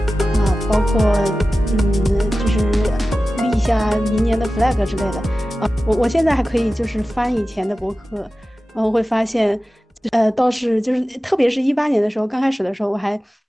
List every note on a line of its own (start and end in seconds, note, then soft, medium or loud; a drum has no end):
0.00 0.33 G#1 loud
0.00 3.08 D#3 medium
0.00 0.19 G#3 loud
0.00 11.57 G#3 medium
0.00 0.19 D#4 medium
0.00 0.20 F4 medium
0.00 11.57 F4 medium
0.00 0.74 G4 medium
0.00 0.21 C5 loud
0.00 0.69 C5 medium
0.08 cross-stick medium
0.08 shaker medium
0.19 0.63 G#3 medium
0.19 0.63 D#4 medium
0.19 0.63 F4 medium
0.19 0.75 G#4 loud
0.19 0.64 C5 medium
0.19 0.64 G5 medium
0.19 cross-stick medium
0.19 shaker loud
0.34 0.71 G#1 medium
0.34 shaker medium
0.46 kick medium
0.46 shaker medium
0.61 shaker soft
0.72 0.98 F1 medium
0.72 0.94 G#3 medium
0.72 3.10 A#3 medium
0.72 0.94 D#4 medium
0.72 0.95 F4 medium
0.72 0.95 G4 medium
0.72 1.49 A#4 loud
0.72 0.95 A#4 medium
0.72 shaker loud
0.87 shaker medium
0.98 1.84 G#3 medium
0.98 1.85 D#4 medium
0.98 1.85 F4 medium
0.98 1.85 G4 medium
0.98 1.86 D5 medium
0.98 kick loud
0.98 shaker medium
1.14 shaker medium
1.26 shaker medium
1.40 1.77 F1 loud
1.40 kick medium
1.40 cross-stick loud
1.40 shaker soft
1.53 kick medium
1.53 shaker medium
1.67 shaker medium
1.79 2.04 G#1 medium
1.79 cross-stick medium
1.79 shaker medium
1.94 shaker medium
2.06 2.45 F1 loud
2.06 kick loud
2.06 shaker medium
2.20 cross-stick medium
2.20 shaker medium
2.31 2.75 G#3 medium
2.31 2.76 D#4 medium
2.31 2.76 F4 medium
2.31 2.76 G4 medium
2.31 2.40 A#4 medium
2.31 snare medium
2.31 shaker loud
2.40 2.80 C5 loud
2.47 2.58 A#1 medium
2.47 shaker medium
2.59 kick medium
2.59 shaker medium
2.73 2.85 G#1 medium
2.73 snare medium
2.73 shaker soft
2.84 3.11 F1 loud
2.84 3.07 G#3 medium
2.84 3.07 D#4 medium
2.84 3.07 F4 medium
2.84 3.07 G4 medium
2.84 3.08 D#5 medium
2.84 cross-stick loud
2.84 shaker loud
3.00 snare medium
3.00 shaker medium
3.11 7.06 C#3 medium
3.11 3.97 A#3 medium
3.11 5.22 A#3 medium
3.11 3.97 C#4 medium
3.11 3.97 F4 medium
3.11 3.98 G#4 medium
3.11 3.98 C5 medium
3.11 3.39 C#5 loud
3.11 kick loud
3.11 low conga medium
3.11 shaker medium
3.26 shaker medium
3.38 3.66 F5 loud
3.38 shaker medium
3.53 3.93 A#1 loud
3.53 kick medium
3.53 cross-stick loud
3.53 shaker soft
3.65 3.92 D#5 loud
3.65 kick medium
3.65 high bongo medium
3.65 shaker medium
3.80 low bongo medium
3.80 shaker medium
3.91 4.17 G#1 loud
3.91 4.19 C#5 medium
3.91 cross-stick loud
3.91 shaker medium
4.06 shaker medium
4.18 4.58 A#1 medium
4.18 4.43 G#4 medium
4.18 kick loud
4.18 low conga medium
4.18 shaker medium
4.33 cross-stick medium
4.33 low bongo medium
4.33 shaker medium
4.43 4.88 A#3 medium
4.43 4.88 C#4 medium
4.43 4.88 F4 medium
4.43 4.99 G#4 loud
4.43 4.89 G#4 medium
4.43 4.89 C#5 medium
4.43 cross-stick medium
4.43 shaker loud
4.59 4.99 A#1 medium
4.59 low bongo medium
4.59 shaker medium
4.71 kick medium
4.71 high bongo medium
4.71 shaker medium
4.86 shaker soft
4.96 5.23 G#1 loud
4.96 5.19 A#3 medium
4.96 5.19 C#4 medium
4.96 5.19 F4 medium
4.96 5.20 G#4 medium
4.96 5.73 A#4 medium
4.96 5.20 C5 medium
4.96 low conga medium
4.96 shaker loud
5.12 high bongo medium
5.12 shaker medium
5.23 6.09 A#3 medium
5.23 6.09 C#4 medium
5.23 7.08 C#4 medium
5.23 6.10 F4 medium
5.23 6.10 G#4 medium
5.23 6.10 C#5 medium
5.23 kick loud
5.23 low conga medium
5.23 shaker medium
5.39 shaker medium
5.51 shaker medium
5.65 6.05 A#1 medium
5.65 kick loud
5.65 cross-stick loud
5.65 shaker medium
5.77 kick medium
5.77 high bongo medium
5.77 shaker medium
5.92 low bongo medium
5.92 shaker medium
6.04 6.29 C#2 loud
6.04 cross-stick loud
6.04 shaker medium
6.19 shaker medium
6.30 6.70 A#1 loud
6.30 kick loud
6.30 low conga medium
6.30 shaker medium
6.45 cross-stick medium
6.45 low bongo medium
6.45 shaker medium
6.56 7.00 A#3 medium
6.56 7.00 C#4 medium
6.56 7.01 F4 medium
6.56 7.01 G#4 medium
6.56 7.01 D#5 loud
6.56 snare medium
6.56 shaker loud
6.72 6.83 C#2 medium
6.72 low bongo medium
6.72 shaker medium
6.84 kick medium
6.84 high bongo medium
6.84 shaker medium
6.98 7.10 A#1 medium
6.98 shaker soft
7.09 7.35 F1 loud
7.09 11.58 D#3 medium
7.09 7.95 G#3 loud
7.09 9.20 C4 medium
7.09 7.95 D#4 medium
7.09 7.96 F4 medium
7.09 7.96 G4 medium
7.09 7.96 C5 loud
7.09 cross-stick loud
7.09 low conga medium
7.09 shaker loud
7.25 snare medium
7.25 high bongo medium
7.25 shaker medium
7.37 7.43 C5 loud
7.37 kick loud
7.37 low conga medium
7.37 shaker medium
7.52 shaker medium
7.63 8.18 F5 loud
7.63 shaker medium
7.78 8.15 F1 loud
7.78 kick medium
7.78 cross-stick loud
7.78 shaker medium
7.90 kick medium
7.90 high bongo medium
7.90 shaker medium
8.04 low bongo medium
8.04 shaker medium
8.16 8.45 F1 loud
8.16 8.31 D#5 loud
8.16 cross-stick medium
8.16 shaker medium
8.31 8.43 C#5 medium
8.31 shaker medium
8.42 8.82 G#1 loud
8.42 8.67 C5 loud
8.42 kick loud
8.42 low conga medium
8.42 shaker medium
8.58 cross-stick medium
8.58 low bongo medium
8.58 shaker medium
8.68 8.76 G3 medium
8.68 9.13 D#4 medium
8.68 9.13 F4 medium
8.68 9.13 G4 medium
8.68 9.14 A#4 medium
8.68 9.33 C5 loud
8.68 cross-stick medium
8.68 shaker loud
8.75 9.16 G#3 medium
8.84 9.21 G#1 medium
8.84 low bongo medium
8.84 shaker medium
8.96 kick medium
8.96 high bongo medium
8.96 shaker medium
9.11 shaker soft
9.21 9.48 F1 loud
9.21 9.44 G#3 medium
9.21 9.44 D#4 medium
9.21 9.44 F4 medium
9.21 9.45 G4 medium
9.21 11.59 D5 medium
9.21 9.45 D#5 medium
9.21 low conga medium
9.21 shaker loud
9.36 9.76 A#4 loud
9.36 high bongo medium
9.36 shaker medium
9.48 10.34 G#3 medium
9.48 10.34 D#4 medium
9.48 10.35 F4 medium
9.48 10.35 D5 medium
9.48 10.35 G5 medium
9.48 kick loud
9.48 low conga medium
9.48 shaker medium
9.64 shaker medium
9.75 10.51 G#4 medium
9.75 shaker medium
9.90 10.27 F1 loud
9.90 kick loud
9.90 cross-stick loud
9.90 shaker medium
10.02 kick medium
10.02 high bongo medium
10.02 shaker medium
10.17 low bongo medium
10.17 shaker medium
10.29 10.54 G#1 loud
10.29 cross-stick loud
10.29 low bongo medium
10.29 shaker medium
10.43 shaker medium
10.55 10.95 F1 loud
10.55 kick loud
10.55 low conga medium
10.55 shaker medium
10.70 cross-stick medium
10.70 low bongo medium
10.70 shaker medium
10.81 11.25 G#3 medium
10.81 11.25 D#4 medium
10.81 11.25 F4 medium
10.81 11.26 G4 medium
10.81 10.89 B4 medium
10.81 snare medium
10.81 shaker loud
10.89 11.29 C5 loud
10.96 11.08 A#1 medium
10.96 low bongo medium
10.96 shaker medium
11.08 11.22 G#1 loud
11.08 kick medium
11.08 high bongo medium
11.08 shaker medium
11.23 snare medium
11.23 shaker soft
11.34 11.49 F1 loud
11.34 11.56 G#3 medium
11.34 11.56 D#4 medium
11.34 11.57 F4 medium
11.34 11.57 G4 medium
11.34 11.57 D5 medium
11.34 cross-stick loud
11.34 low conga medium
11.34 shaker loud
11.49 snare medium
11.49 high bongo medium
11.49 shaker soft